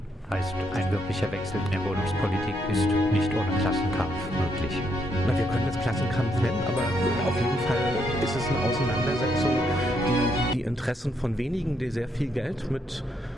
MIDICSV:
0, 0, Header, 1, 8, 480
1, 0, Start_track
1, 0, Key_signature, 6, "major"
1, 0, Tempo, 400267
1, 379, Time_signature, 4, 2, 24, 8
1, 6606, Tempo, 413793
1, 9006, Tempo, 396040
1, 12587, End_track
2, 0, Start_track
2, 0, Title_t, "Violin section"
2, 0, Program_c, 0, 48
2, 392, Note_on_c, 0, 70, 32
2, 629, Note_off_c, 0, 70, 0
2, 641, Note_on_c, 0, 70, 29
2, 862, Note_off_c, 0, 70, 0
2, 876, Note_on_c, 0, 70, 29
2, 1096, Note_off_c, 0, 70, 0
2, 1110, Note_on_c, 0, 70, 28
2, 1343, Note_off_c, 0, 70, 0
2, 1357, Note_on_c, 0, 70, 30
2, 1581, Note_off_c, 0, 70, 0
2, 1595, Note_on_c, 0, 70, 28
2, 1803, Note_off_c, 0, 70, 0
2, 1817, Note_on_c, 0, 70, 30
2, 2060, Note_off_c, 0, 70, 0
2, 2079, Note_on_c, 0, 70, 30
2, 2313, Note_off_c, 0, 70, 0
2, 2313, Note_on_c, 0, 71, 33
2, 2549, Note_off_c, 0, 71, 0
2, 2565, Note_on_c, 0, 71, 31
2, 2769, Note_off_c, 0, 71, 0
2, 2783, Note_on_c, 0, 71, 35
2, 3008, Note_off_c, 0, 71, 0
2, 3022, Note_on_c, 0, 71, 30
2, 3249, Note_off_c, 0, 71, 0
2, 3263, Note_on_c, 0, 71, 33
2, 3486, Note_off_c, 0, 71, 0
2, 3500, Note_on_c, 0, 71, 34
2, 3725, Note_off_c, 0, 71, 0
2, 3742, Note_on_c, 0, 71, 35
2, 3942, Note_off_c, 0, 71, 0
2, 3956, Note_on_c, 0, 71, 35
2, 4192, Note_off_c, 0, 71, 0
2, 4202, Note_on_c, 0, 70, 43
2, 4432, Note_off_c, 0, 70, 0
2, 4447, Note_on_c, 0, 70, 38
2, 4676, Note_off_c, 0, 70, 0
2, 4690, Note_on_c, 0, 70, 39
2, 4912, Note_off_c, 0, 70, 0
2, 4926, Note_on_c, 0, 70, 37
2, 5140, Note_off_c, 0, 70, 0
2, 5154, Note_on_c, 0, 70, 40
2, 5392, Note_off_c, 0, 70, 0
2, 5418, Note_on_c, 0, 70, 36
2, 5633, Note_off_c, 0, 70, 0
2, 5647, Note_on_c, 0, 70, 35
2, 5881, Note_off_c, 0, 70, 0
2, 5905, Note_on_c, 0, 70, 37
2, 6122, Note_off_c, 0, 70, 0
2, 6137, Note_on_c, 0, 70, 42
2, 6352, Note_off_c, 0, 70, 0
2, 6366, Note_on_c, 0, 70, 37
2, 6594, Note_off_c, 0, 70, 0
2, 6608, Note_on_c, 0, 70, 38
2, 6840, Note_off_c, 0, 70, 0
2, 6871, Note_on_c, 0, 70, 35
2, 7092, Note_off_c, 0, 70, 0
2, 7104, Note_on_c, 0, 70, 38
2, 7324, Note_off_c, 0, 70, 0
2, 7338, Note_on_c, 0, 70, 30
2, 7573, Note_off_c, 0, 70, 0
2, 7592, Note_on_c, 0, 73, 47
2, 7601, Note_on_c, 0, 70, 30
2, 7826, Note_off_c, 0, 70, 0
2, 7840, Note_on_c, 0, 70, 39
2, 8042, Note_off_c, 0, 73, 0
2, 8070, Note_off_c, 0, 70, 0
2, 8071, Note_on_c, 0, 82, 55
2, 8542, Note_off_c, 0, 82, 0
2, 8554, Note_on_c, 0, 80, 52
2, 8997, Note_on_c, 0, 78, 52
2, 9015, Note_off_c, 0, 80, 0
2, 9474, Note_off_c, 0, 78, 0
2, 9484, Note_on_c, 0, 77, 48
2, 9974, Note_off_c, 0, 77, 0
2, 9979, Note_on_c, 0, 75, 58
2, 11401, Note_off_c, 0, 75, 0
2, 11440, Note_on_c, 0, 71, 53
2, 11908, Note_off_c, 0, 71, 0
2, 11910, Note_on_c, 0, 80, 70
2, 12366, Note_off_c, 0, 80, 0
2, 12377, Note_on_c, 0, 78, 60
2, 12587, Note_off_c, 0, 78, 0
2, 12587, End_track
3, 0, Start_track
3, 0, Title_t, "Violin section"
3, 0, Program_c, 1, 48
3, 365, Note_on_c, 1, 66, 30
3, 615, Note_off_c, 1, 66, 0
3, 633, Note_on_c, 1, 66, 28
3, 832, Note_off_c, 1, 66, 0
3, 846, Note_on_c, 1, 66, 30
3, 1071, Note_off_c, 1, 66, 0
3, 1085, Note_on_c, 1, 66, 25
3, 1334, Note_off_c, 1, 66, 0
3, 1355, Note_on_c, 1, 66, 30
3, 1574, Note_off_c, 1, 66, 0
3, 1588, Note_on_c, 1, 66, 28
3, 1805, Note_off_c, 1, 66, 0
3, 1819, Note_on_c, 1, 66, 30
3, 2056, Note_off_c, 1, 66, 0
3, 2070, Note_on_c, 1, 66, 31
3, 2305, Note_on_c, 1, 68, 35
3, 2308, Note_off_c, 1, 66, 0
3, 2535, Note_off_c, 1, 68, 0
3, 2550, Note_on_c, 1, 68, 33
3, 2769, Note_off_c, 1, 68, 0
3, 2784, Note_on_c, 1, 68, 33
3, 3007, Note_off_c, 1, 68, 0
3, 3022, Note_on_c, 1, 68, 31
3, 3229, Note_off_c, 1, 68, 0
3, 3243, Note_on_c, 1, 68, 37
3, 3463, Note_off_c, 1, 68, 0
3, 3477, Note_on_c, 1, 68, 34
3, 3700, Note_off_c, 1, 68, 0
3, 3714, Note_on_c, 1, 68, 37
3, 3929, Note_off_c, 1, 68, 0
3, 3944, Note_on_c, 1, 68, 38
3, 4183, Note_on_c, 1, 66, 43
3, 4186, Note_off_c, 1, 68, 0
3, 4408, Note_off_c, 1, 66, 0
3, 4422, Note_on_c, 1, 66, 41
3, 4648, Note_off_c, 1, 66, 0
3, 4662, Note_on_c, 1, 66, 37
3, 4888, Note_off_c, 1, 66, 0
3, 4902, Note_on_c, 1, 66, 36
3, 5138, Note_off_c, 1, 66, 0
3, 5152, Note_on_c, 1, 66, 41
3, 5386, Note_off_c, 1, 66, 0
3, 5400, Note_on_c, 1, 66, 38
3, 5609, Note_off_c, 1, 66, 0
3, 5623, Note_on_c, 1, 66, 38
3, 5862, Note_off_c, 1, 66, 0
3, 5876, Note_on_c, 1, 66, 38
3, 6109, Note_off_c, 1, 66, 0
3, 6123, Note_on_c, 1, 66, 43
3, 6345, Note_off_c, 1, 66, 0
3, 6360, Note_on_c, 1, 66, 37
3, 6579, Note_off_c, 1, 66, 0
3, 6593, Note_on_c, 1, 66, 35
3, 6825, Note_off_c, 1, 66, 0
3, 6839, Note_on_c, 1, 66, 34
3, 7054, Note_off_c, 1, 66, 0
3, 7068, Note_on_c, 1, 66, 38
3, 7313, Note_off_c, 1, 66, 0
3, 7328, Note_on_c, 1, 66, 33
3, 7553, Note_off_c, 1, 66, 0
3, 7567, Note_on_c, 1, 66, 31
3, 7796, Note_off_c, 1, 66, 0
3, 7810, Note_on_c, 1, 66, 32
3, 8055, Note_off_c, 1, 66, 0
3, 8057, Note_on_c, 1, 70, 35
3, 8058, Note_off_c, 1, 70, 0
3, 8058, Note_on_c, 1, 70, 35
3, 8282, Note_off_c, 1, 70, 0
3, 8288, Note_on_c, 1, 66, 31
3, 8290, Note_on_c, 1, 73, 33
3, 8526, Note_on_c, 1, 70, 33
3, 8532, Note_off_c, 1, 66, 0
3, 8533, Note_off_c, 1, 73, 0
3, 8534, Note_off_c, 1, 70, 0
3, 8534, Note_on_c, 1, 70, 32
3, 8750, Note_on_c, 1, 66, 28
3, 8756, Note_on_c, 1, 73, 31
3, 8772, Note_off_c, 1, 70, 0
3, 8987, Note_on_c, 1, 70, 32
3, 8993, Note_off_c, 1, 70, 0
3, 8993, Note_on_c, 1, 70, 34
3, 8995, Note_off_c, 1, 66, 0
3, 8998, Note_off_c, 1, 73, 0
3, 9220, Note_on_c, 1, 73, 33
3, 9224, Note_off_c, 1, 70, 0
3, 9225, Note_on_c, 1, 66, 31
3, 9475, Note_off_c, 1, 73, 0
3, 9475, Note_on_c, 1, 70, 33
3, 9476, Note_off_c, 1, 70, 0
3, 9476, Note_on_c, 1, 70, 33
3, 9478, Note_off_c, 1, 66, 0
3, 9722, Note_on_c, 1, 73, 31
3, 9726, Note_off_c, 1, 70, 0
3, 9728, Note_on_c, 1, 66, 33
3, 9957, Note_on_c, 1, 63, 36
3, 9958, Note_on_c, 1, 70, 38
3, 9972, Note_off_c, 1, 73, 0
3, 9975, Note_off_c, 1, 66, 0
3, 10192, Note_off_c, 1, 63, 0
3, 10192, Note_off_c, 1, 70, 0
3, 10194, Note_on_c, 1, 66, 35
3, 10195, Note_on_c, 1, 75, 34
3, 10432, Note_on_c, 1, 63, 33
3, 10432, Note_on_c, 1, 70, 34
3, 10449, Note_off_c, 1, 66, 0
3, 10449, Note_off_c, 1, 75, 0
3, 10672, Note_on_c, 1, 66, 31
3, 10684, Note_on_c, 1, 75, 32
3, 10689, Note_off_c, 1, 63, 0
3, 10689, Note_off_c, 1, 70, 0
3, 10930, Note_on_c, 1, 71, 39
3, 10931, Note_off_c, 1, 66, 0
3, 10933, Note_on_c, 1, 63, 39
3, 10937, Note_off_c, 1, 75, 0
3, 11163, Note_off_c, 1, 71, 0
3, 11165, Note_off_c, 1, 63, 0
3, 11167, Note_on_c, 1, 75, 36
3, 11173, Note_on_c, 1, 66, 36
3, 11406, Note_on_c, 1, 63, 39
3, 11406, Note_on_c, 1, 71, 38
3, 11418, Note_off_c, 1, 75, 0
3, 11421, Note_off_c, 1, 66, 0
3, 11636, Note_on_c, 1, 75, 38
3, 11639, Note_on_c, 1, 66, 40
3, 11655, Note_off_c, 1, 63, 0
3, 11655, Note_off_c, 1, 71, 0
3, 11873, Note_off_c, 1, 66, 0
3, 11879, Note_on_c, 1, 71, 47
3, 11887, Note_off_c, 1, 75, 0
3, 11887, Note_on_c, 1, 66, 44
3, 12326, Note_off_c, 1, 71, 0
3, 12330, Note_off_c, 1, 66, 0
3, 12364, Note_on_c, 1, 66, 46
3, 12370, Note_on_c, 1, 71, 47
3, 12587, Note_off_c, 1, 66, 0
3, 12587, Note_off_c, 1, 71, 0
3, 12587, End_track
4, 0, Start_track
4, 0, Title_t, "Viola section"
4, 0, Program_c, 2, 48
4, 370, Note_on_c, 2, 61, 30
4, 608, Note_off_c, 2, 61, 0
4, 622, Note_on_c, 2, 61, 28
4, 848, Note_off_c, 2, 61, 0
4, 862, Note_on_c, 2, 61, 28
4, 1091, Note_off_c, 2, 61, 0
4, 1105, Note_on_c, 2, 61, 30
4, 1333, Note_off_c, 2, 61, 0
4, 1347, Note_on_c, 2, 61, 29
4, 1576, Note_off_c, 2, 61, 0
4, 1590, Note_on_c, 2, 61, 28
4, 1811, Note_off_c, 2, 61, 0
4, 1826, Note_on_c, 2, 61, 28
4, 2056, Note_off_c, 2, 61, 0
4, 2070, Note_on_c, 2, 61, 28
4, 2308, Note_off_c, 2, 61, 0
4, 2313, Note_on_c, 2, 63, 34
4, 2545, Note_off_c, 2, 63, 0
4, 2559, Note_on_c, 2, 63, 30
4, 2773, Note_off_c, 2, 63, 0
4, 2788, Note_on_c, 2, 63, 31
4, 3008, Note_off_c, 2, 63, 0
4, 3022, Note_on_c, 2, 63, 35
4, 3241, Note_off_c, 2, 63, 0
4, 3255, Note_on_c, 2, 63, 33
4, 3481, Note_off_c, 2, 63, 0
4, 3496, Note_on_c, 2, 63, 34
4, 3719, Note_off_c, 2, 63, 0
4, 3734, Note_on_c, 2, 63, 32
4, 3953, Note_off_c, 2, 63, 0
4, 3967, Note_on_c, 2, 63, 34
4, 4198, Note_off_c, 2, 63, 0
4, 4202, Note_on_c, 2, 61, 41
4, 4423, Note_off_c, 2, 61, 0
4, 4437, Note_on_c, 2, 61, 35
4, 4666, Note_off_c, 2, 61, 0
4, 4680, Note_on_c, 2, 61, 38
4, 4906, Note_off_c, 2, 61, 0
4, 4921, Note_on_c, 2, 61, 39
4, 5146, Note_off_c, 2, 61, 0
4, 5161, Note_on_c, 2, 61, 39
4, 5391, Note_off_c, 2, 61, 0
4, 5406, Note_on_c, 2, 61, 34
4, 5620, Note_off_c, 2, 61, 0
4, 5634, Note_on_c, 2, 61, 37
4, 5867, Note_off_c, 2, 61, 0
4, 5881, Note_on_c, 2, 61, 36
4, 6103, Note_off_c, 2, 61, 0
4, 6117, Note_on_c, 2, 61, 41
4, 6351, Note_off_c, 2, 61, 0
4, 6365, Note_on_c, 2, 61, 34
4, 6592, Note_off_c, 2, 61, 0
4, 6606, Note_on_c, 2, 61, 37
4, 6834, Note_off_c, 2, 61, 0
4, 6848, Note_on_c, 2, 61, 37
4, 7077, Note_off_c, 2, 61, 0
4, 7091, Note_on_c, 2, 61, 35
4, 7317, Note_off_c, 2, 61, 0
4, 7330, Note_on_c, 2, 61, 31
4, 7551, Note_off_c, 2, 61, 0
4, 7565, Note_on_c, 2, 61, 29
4, 7810, Note_off_c, 2, 61, 0
4, 7823, Note_on_c, 2, 61, 29
4, 8050, Note_off_c, 2, 61, 0
4, 8063, Note_on_c, 2, 58, 34
4, 8064, Note_on_c, 2, 61, 36
4, 8284, Note_off_c, 2, 58, 0
4, 8285, Note_off_c, 2, 61, 0
4, 8300, Note_on_c, 2, 54, 30
4, 8301, Note_on_c, 2, 58, 30
4, 8516, Note_off_c, 2, 58, 0
4, 8530, Note_on_c, 2, 58, 33
4, 8530, Note_on_c, 2, 61, 30
4, 8538, Note_off_c, 2, 54, 0
4, 8758, Note_off_c, 2, 58, 0
4, 8770, Note_off_c, 2, 61, 0
4, 8772, Note_on_c, 2, 54, 33
4, 8772, Note_on_c, 2, 58, 32
4, 8997, Note_off_c, 2, 58, 0
4, 9006, Note_off_c, 2, 54, 0
4, 9009, Note_on_c, 2, 61, 32
4, 9011, Note_on_c, 2, 58, 32
4, 9232, Note_off_c, 2, 61, 0
4, 9234, Note_off_c, 2, 58, 0
4, 9250, Note_on_c, 2, 58, 31
4, 9252, Note_on_c, 2, 54, 29
4, 9477, Note_off_c, 2, 58, 0
4, 9488, Note_on_c, 2, 61, 30
4, 9491, Note_on_c, 2, 58, 31
4, 9492, Note_off_c, 2, 54, 0
4, 9712, Note_off_c, 2, 58, 0
4, 9726, Note_on_c, 2, 58, 31
4, 9728, Note_on_c, 2, 54, 32
4, 9732, Note_off_c, 2, 61, 0
4, 9965, Note_on_c, 2, 51, 34
4, 9968, Note_on_c, 2, 63, 36
4, 9974, Note_off_c, 2, 58, 0
4, 9975, Note_off_c, 2, 54, 0
4, 10196, Note_off_c, 2, 51, 0
4, 10197, Note_off_c, 2, 63, 0
4, 10217, Note_on_c, 2, 54, 32
4, 10217, Note_on_c, 2, 58, 32
4, 10456, Note_on_c, 2, 63, 35
4, 10458, Note_on_c, 2, 51, 34
4, 10460, Note_off_c, 2, 54, 0
4, 10460, Note_off_c, 2, 58, 0
4, 10701, Note_off_c, 2, 63, 0
4, 10702, Note_off_c, 2, 51, 0
4, 10703, Note_on_c, 2, 58, 38
4, 10705, Note_on_c, 2, 54, 35
4, 10939, Note_on_c, 2, 63, 34
4, 10943, Note_on_c, 2, 51, 36
4, 10946, Note_off_c, 2, 58, 0
4, 10948, Note_off_c, 2, 54, 0
4, 11168, Note_off_c, 2, 63, 0
4, 11170, Note_off_c, 2, 51, 0
4, 11182, Note_on_c, 2, 59, 34
4, 11188, Note_on_c, 2, 54, 33
4, 11422, Note_on_c, 2, 51, 37
4, 11424, Note_on_c, 2, 63, 33
4, 11426, Note_off_c, 2, 59, 0
4, 11428, Note_off_c, 2, 54, 0
4, 11663, Note_off_c, 2, 51, 0
4, 11664, Note_off_c, 2, 63, 0
4, 11673, Note_on_c, 2, 59, 34
4, 11675, Note_on_c, 2, 54, 34
4, 11897, Note_off_c, 2, 54, 0
4, 11906, Note_off_c, 2, 59, 0
4, 11910, Note_on_c, 2, 62, 46
4, 11912, Note_on_c, 2, 54, 46
4, 12343, Note_off_c, 2, 62, 0
4, 12344, Note_off_c, 2, 54, 0
4, 12379, Note_on_c, 2, 62, 48
4, 12383, Note_on_c, 2, 54, 46
4, 12587, Note_off_c, 2, 54, 0
4, 12587, Note_off_c, 2, 62, 0
4, 12587, End_track
5, 0, Start_track
5, 0, Title_t, "Harp"
5, 0, Program_c, 3, 46
5, 385, Note_on_c, 3, 42, 30
5, 626, Note_on_c, 3, 66, 26
5, 875, Note_on_c, 3, 58, 26
5, 1111, Note_on_c, 3, 61, 25
5, 1353, Note_on_c, 3, 49, 27
5, 1572, Note_off_c, 3, 66, 0
5, 1586, Note_on_c, 3, 66, 26
5, 1820, Note_off_c, 3, 58, 0
5, 1834, Note_on_c, 3, 58, 29
5, 2046, Note_off_c, 3, 61, 0
5, 2060, Note_on_c, 3, 61, 28
5, 2294, Note_off_c, 3, 42, 0
5, 2309, Note_on_c, 3, 42, 35
5, 2327, Note_off_c, 3, 61, 0
5, 2334, Note_off_c, 3, 49, 0
5, 2335, Note_off_c, 3, 58, 0
5, 2546, Note_on_c, 3, 68, 28
5, 2781, Note_on_c, 3, 59, 30
5, 3022, Note_on_c, 3, 63, 29
5, 3245, Note_off_c, 3, 42, 0
5, 3259, Note_on_c, 3, 42, 33
5, 3474, Note_off_c, 3, 68, 0
5, 3489, Note_on_c, 3, 68, 28
5, 3707, Note_off_c, 3, 59, 0
5, 3721, Note_on_c, 3, 59, 32
5, 3955, Note_off_c, 3, 63, 0
5, 3969, Note_on_c, 3, 63, 32
5, 4187, Note_off_c, 3, 42, 0
5, 4202, Note_on_c, 3, 42, 39
5, 4217, Note_off_c, 3, 59, 0
5, 4217, Note_off_c, 3, 68, 0
5, 4223, Note_off_c, 3, 63, 0
5, 4418, Note_off_c, 3, 66, 0
5, 4433, Note_on_c, 3, 66, 36
5, 4680, Note_on_c, 3, 58, 37
5, 4929, Note_on_c, 3, 61, 34
5, 5165, Note_on_c, 3, 49, 34
5, 5394, Note_off_c, 3, 66, 0
5, 5409, Note_on_c, 3, 66, 35
5, 5630, Note_off_c, 3, 58, 0
5, 5645, Note_on_c, 3, 58, 34
5, 5870, Note_off_c, 3, 61, 0
5, 5884, Note_on_c, 3, 61, 31
5, 6102, Note_off_c, 3, 42, 0
5, 6117, Note_on_c, 3, 42, 39
5, 6351, Note_off_c, 3, 66, 0
5, 6366, Note_on_c, 3, 66, 34
5, 6595, Note_off_c, 3, 58, 0
5, 6609, Note_on_c, 3, 58, 32
5, 6834, Note_off_c, 3, 61, 0
5, 6847, Note_on_c, 3, 61, 33
5, 7071, Note_off_c, 3, 49, 0
5, 7085, Note_on_c, 3, 49, 33
5, 7320, Note_off_c, 3, 66, 0
5, 7334, Note_on_c, 3, 66, 30
5, 7565, Note_off_c, 3, 58, 0
5, 7579, Note_on_c, 3, 58, 28
5, 7817, Note_off_c, 3, 61, 0
5, 7831, Note_on_c, 3, 61, 27
5, 8065, Note_off_c, 3, 42, 0
5, 8079, Note_on_c, 3, 42, 34
5, 8086, Note_off_c, 3, 49, 0
5, 8298, Note_off_c, 3, 58, 0
5, 8312, Note_on_c, 3, 58, 30
5, 8524, Note_off_c, 3, 66, 0
5, 8538, Note_on_c, 3, 66, 31
5, 8775, Note_on_c, 3, 70, 31
5, 9010, Note_on_c, 3, 49, 29
5, 9237, Note_off_c, 3, 58, 0
5, 9488, Note_off_c, 3, 66, 0
5, 9503, Note_on_c, 3, 66, 31
5, 9723, Note_off_c, 3, 70, 0
5, 9738, Note_on_c, 3, 70, 30
5, 9967, Note_off_c, 3, 42, 0
5, 9982, Note_on_c, 3, 42, 37
5, 9997, Note_off_c, 3, 49, 0
5, 10001, Note_off_c, 3, 61, 0
5, 10226, Note_on_c, 3, 58, 33
5, 10449, Note_off_c, 3, 66, 0
5, 10464, Note_on_c, 3, 66, 35
5, 10691, Note_off_c, 3, 70, 0
5, 10706, Note_on_c, 3, 70, 31
5, 10935, Note_off_c, 3, 42, 0
5, 10950, Note_on_c, 3, 42, 42
5, 10967, Note_off_c, 3, 70, 0
5, 10970, Note_off_c, 3, 58, 0
5, 11186, Note_on_c, 3, 59, 34
5, 11403, Note_off_c, 3, 66, 0
5, 11418, Note_on_c, 3, 66, 34
5, 11662, Note_on_c, 3, 71, 37
5, 11899, Note_on_c, 3, 47, 43
5, 11922, Note_off_c, 3, 42, 0
5, 12112, Note_off_c, 3, 59, 0
5, 12127, Note_on_c, 3, 59, 37
5, 12352, Note_off_c, 3, 66, 0
5, 12366, Note_on_c, 3, 66, 38
5, 12587, Note_off_c, 3, 47, 0
5, 12587, Note_off_c, 3, 59, 0
5, 12587, Note_off_c, 3, 66, 0
5, 12587, Note_off_c, 3, 71, 0
5, 12587, End_track
6, 0, Start_track
6, 0, Title_t, "Cello section"
6, 0, Program_c, 4, 48
6, 370, Note_on_c, 4, 42, 35
6, 788, Note_off_c, 4, 42, 0
6, 863, Note_on_c, 4, 42, 38
6, 1270, Note_off_c, 4, 42, 0
6, 1344, Note_on_c, 4, 42, 38
6, 1750, Note_off_c, 4, 42, 0
6, 1823, Note_on_c, 4, 42, 37
6, 2231, Note_off_c, 4, 42, 0
6, 2311, Note_on_c, 4, 42, 38
6, 2712, Note_off_c, 4, 42, 0
6, 2797, Note_on_c, 4, 42, 40
6, 3188, Note_off_c, 4, 42, 0
6, 3255, Note_on_c, 4, 42, 45
6, 3647, Note_off_c, 4, 42, 0
6, 3728, Note_on_c, 4, 42, 45
6, 4124, Note_off_c, 4, 42, 0
6, 4201, Note_on_c, 4, 42, 49
6, 4602, Note_off_c, 4, 42, 0
6, 4681, Note_on_c, 4, 42, 48
6, 5084, Note_off_c, 4, 42, 0
6, 5162, Note_on_c, 4, 42, 48
6, 5562, Note_off_c, 4, 42, 0
6, 5651, Note_on_c, 4, 42, 49
6, 6051, Note_off_c, 4, 42, 0
6, 6132, Note_on_c, 4, 42, 45
6, 6533, Note_off_c, 4, 42, 0
6, 6618, Note_on_c, 4, 42, 44
6, 7010, Note_off_c, 4, 42, 0
6, 7092, Note_on_c, 4, 42, 46
6, 7496, Note_off_c, 4, 42, 0
6, 7573, Note_on_c, 4, 42, 41
6, 7988, Note_off_c, 4, 42, 0
6, 8068, Note_on_c, 4, 70, 41
6, 8508, Note_off_c, 4, 70, 0
6, 8536, Note_on_c, 4, 66, 40
6, 9001, Note_on_c, 4, 70, 42
6, 9006, Note_off_c, 4, 66, 0
6, 9486, Note_off_c, 4, 70, 0
6, 9486, Note_on_c, 4, 68, 38
6, 9965, Note_off_c, 4, 68, 0
6, 9984, Note_on_c, 4, 66, 40
6, 10931, Note_off_c, 4, 66, 0
6, 10955, Note_on_c, 4, 63, 42
6, 11423, Note_off_c, 4, 63, 0
6, 11425, Note_on_c, 4, 66, 44
6, 11900, Note_off_c, 4, 66, 0
6, 11910, Note_on_c, 4, 62, 42
6, 12375, Note_off_c, 4, 62, 0
6, 12387, Note_on_c, 4, 66, 46
6, 12587, Note_off_c, 4, 66, 0
6, 12587, End_track
7, 0, Start_track
7, 0, Title_t, "Double bass section"
7, 0, Program_c, 5, 48
7, 378, Note_on_c, 5, 30, 38
7, 792, Note_off_c, 5, 30, 0
7, 875, Note_on_c, 5, 30, 37
7, 1277, Note_off_c, 5, 30, 0
7, 1351, Note_on_c, 5, 30, 34
7, 1753, Note_off_c, 5, 30, 0
7, 1827, Note_on_c, 5, 30, 38
7, 2233, Note_off_c, 5, 30, 0
7, 2309, Note_on_c, 5, 30, 42
7, 2712, Note_off_c, 5, 30, 0
7, 2793, Note_on_c, 5, 30, 42
7, 3186, Note_off_c, 5, 30, 0
7, 3266, Note_on_c, 5, 30, 42
7, 3653, Note_off_c, 5, 30, 0
7, 3726, Note_on_c, 5, 30, 46
7, 4122, Note_off_c, 5, 30, 0
7, 4202, Note_on_c, 5, 30, 54
7, 4603, Note_off_c, 5, 30, 0
7, 4693, Note_on_c, 5, 30, 46
7, 5091, Note_off_c, 5, 30, 0
7, 5177, Note_on_c, 5, 30, 46
7, 5570, Note_off_c, 5, 30, 0
7, 5652, Note_on_c, 5, 30, 47
7, 6051, Note_off_c, 5, 30, 0
7, 6127, Note_on_c, 5, 30, 51
7, 6530, Note_off_c, 5, 30, 0
7, 6614, Note_on_c, 5, 30, 46
7, 7008, Note_off_c, 5, 30, 0
7, 7090, Note_on_c, 5, 30, 41
7, 7495, Note_off_c, 5, 30, 0
7, 7572, Note_on_c, 5, 30, 39
7, 7987, Note_off_c, 5, 30, 0
7, 8072, Note_on_c, 5, 30, 41
7, 8487, Note_off_c, 5, 30, 0
7, 8541, Note_on_c, 5, 30, 38
7, 8953, Note_off_c, 5, 30, 0
7, 9019, Note_on_c, 5, 30, 37
7, 9438, Note_off_c, 5, 30, 0
7, 9495, Note_on_c, 5, 30, 38
7, 9922, Note_off_c, 5, 30, 0
7, 9988, Note_on_c, 5, 30, 43
7, 10410, Note_off_c, 5, 30, 0
7, 10467, Note_on_c, 5, 30, 40
7, 10892, Note_off_c, 5, 30, 0
7, 10958, Note_on_c, 5, 30, 39
7, 11378, Note_off_c, 5, 30, 0
7, 11433, Note_on_c, 5, 30, 44
7, 11849, Note_off_c, 5, 30, 0
7, 11915, Note_on_c, 5, 35, 46
7, 12587, Note_off_c, 5, 35, 0
7, 12587, End_track
8, 0, Start_track
8, 0, Title_t, "Drums"
8, 8068, Note_on_c, 9, 81, 27
8, 8184, Note_off_c, 9, 81, 0
8, 12587, End_track
0, 0, End_of_file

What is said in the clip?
Heißt, ein wirklicher Wechsel in der Wohnungspolitik ist nicht ohne Klassenkampf möglich. Na, wir können das Klassenkampf nennen, aber auf jeden Fall ist es eine Auseinandersetzung, die die Interessen von wenigen, die sehr viel Geld mit